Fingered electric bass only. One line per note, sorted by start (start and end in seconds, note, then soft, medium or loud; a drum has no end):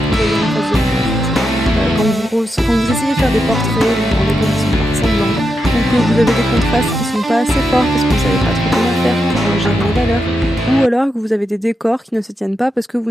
0.00 0.10 D2 medium
0.13 0.41 A1 medium
0.42 muted fingered electric bass stroke soft
0.74 1.02 B1 loud
1.05 1.33 A1 medium
1.35 1.64 C2 medium
1.66 1.95 E2 medium
2.88 muted fingered electric bass stroke soft
3.19 3.48 E2 medium
3.50 3.79 A1 medium
3.80 4.09 A1 medium
4.12 4.69 G1 loud
4.72 5.01 D2 loud
5.03 5.32 A1 medium
5.34 muted fingered electric bass stroke soft
5.64 5.93 B1 loud
5.96 6.25 A1 medium
6.27 6.55 C2 medium
6.57 6.86 E2 medium
7.49 8.07 D2 loud
8.10 8.39 C2 loud
8.41 8.70 A1 loud
8.71 9.29 F2 loud
9.33 9.91 A1 medium
9.95 10.17 A1 medium
10.26 10.48 E2 medium
10.56 10.78 A1 medium